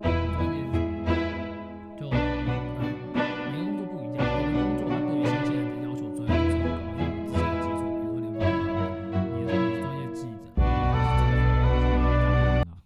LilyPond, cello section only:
\new Staff \with { instrumentName = "Cello section" } { \clef bass \time 6/8 \key b \dorian \tempo 4. = 57 e,8 e,8 e,8 e,8 r4 | b,8 b,8 b,8 b,8 r4 | b,8 b,8 b,8 b,8 r4 | e,8 e,8 e,8 e,8 r4 |
fis,8 fis,8 fis,8 fis,8 r4 | \key b \minor b,2. | }